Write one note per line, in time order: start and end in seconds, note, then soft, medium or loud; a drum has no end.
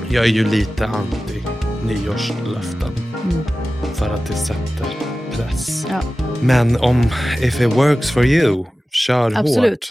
0.00 0.20 F2 medium
0.00 0.20 D#3 medium
0.00 0.21 G#3 medium
0.00 0.21 C4 medium
0.00 0.21 G4 medium
0.10 kick medium
0.10 ride medium
0.26 0.40 A#2 medium
0.26 ride medium
0.43 0.70 D#3 medium
0.43 0.70 G#3 medium
0.43 0.70 C4 medium
0.43 0.70 A#4 medium
0.43 snare soft
0.60 muted fingered electric bass stroke soft
0.60 kick medium
0.60 snare soft
0.60 hi-hat pedal medium
0.60 ride medium
0.77 1.17 A#2 medium
0.77 1.29 D#3 medium
0.77 1.29 G#3 medium
0.77 1.30 C4 medium
0.77 1.30 G4 medium
0.77 kick medium
0.77 ride medium
0.94 ride medium
1.12 kick medium
1.12 snare loud
1.27 1.54 A#1 medium
1.27 hi-hat pedal medium
1.27 ride medium
1.44 1.97 D#3 medium
1.44 1.97 G#3 medium
1.44 1.97 C4 medium
1.44 1.98 G#4 medium
1.44 ride medium
1.62 2.11 A#1 medium
1.62 kick loud
1.62 ride medium
1.96 snare soft
1.96 hi-hat pedal medium
1.96 ride medium
2.11 2.62 A#2 medium
2.11 2.91 D#3 medium
2.11 2.91 G#3 medium
2.11 2.91 C4 medium
2.11 2.92 A#4 medium
2.29 snare medium
2.29 ride medium
2.62 2.89 F2 medium
2.62 hi-hat pedal medium
2.62 ride medium
2.81 kick medium
2.81 ride medium
2.96 3.11 A#2 medium
2.96 ride medium
3.13 3.40 D#3 medium
3.13 3.40 G#3 medium
3.13 3.40 C4 medium
3.13 3.40 A#4 medium
3.13 snare soft
3.31 muted fingered electric bass stroke soft
3.31 kick medium
3.31 hi-hat pedal medium
3.31 ride medium
3.45 3.88 C#2 medium
3.45 3.97 D#3 medium
3.45 3.96 G#3 medium
3.45 3.96 C4 medium
3.45 3.98 G4 medium
3.45 kick medium
3.45 ride medium
3.65 ride medium
3.83 snare loud
3.97 4.25 D#2 medium
3.97 4.65 C#3 medium
3.97 4.66 G#3 medium
3.97 4.66 C4 medium
3.97 4.66 F4 medium
3.97 kick medium
3.97 hi-hat pedal medium
3.97 ride medium
4.16 ride medium
4.32 4.85 D#2 medium
4.32 ride medium
4.51 snare soft
4.66 hi-hat pedal medium
4.66 ride medium
4.81 5.60 C#3 medium
4.81 5.35 D#3 medium
4.81 5.61 G#3 medium
4.81 5.61 C4 medium
4.81 5.61 F4 loud
4.81 ride medium
5.00 snare loud
5.00 ride medium
5.33 5.60 A#1 medium
5.33 hi-hat pedal medium
5.33 ride medium
5.51 kick medium
5.51 ride medium
5.68 5.82 D#3 loud
5.68 ride medium
5.83 6.10 C#3 medium
5.83 6.10 G#3 medium
5.83 6.10 C4 medium
5.83 6.10 F4 medium
5.87 snare soft
6.01 muted fingered electric bass stroke soft
6.01 kick medium
6.01 snare soft
6.01 hi-hat pedal medium
6.01 ride medium
6.18 6.70 C#3 medium
6.18 6.58 D#3 medium
6.18 6.70 G#3 medium
6.18 6.71 C4 medium
6.18 6.71 G4 medium
6.18 kick medium
6.18 ride medium
6.35 ride medium
6.53 kick medium
6.53 snare loud
6.69 6.96 D#2 medium
6.69 hi-hat pedal medium
6.69 ride medium
6.85 7.37 C#3 medium
6.85 7.38 G#3 medium
6.85 7.38 C4 medium
6.85 7.38 F4 medium
6.85 snare soft
6.85 ride medium
7.03 7.56 D#2 medium
7.03 kick loud
7.03 ride medium
7.37 hi-hat pedal medium
7.37 ride medium
7.54 8.32 C#3 medium
7.54 8.06 D#3 medium
7.54 8.32 G#3 medium
7.54 8.32 C4 medium
7.54 8.32 F4 medium
7.71 snare loud
7.71 ride medium
8.04 8.31 A#1 medium
8.04 8.37 C#5 medium
8.04 hi-hat pedal medium
8.04 ride medium
8.23 kick medium
8.23 ride medium
8.38 8.52 D#3 medium
8.38 8.55 D#5 medium
8.38 ride medium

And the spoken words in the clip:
Jag är ju lite anti nyårslöften. Mm. För att det sätter press. Ja. Men om if it works for you, kör Absolut.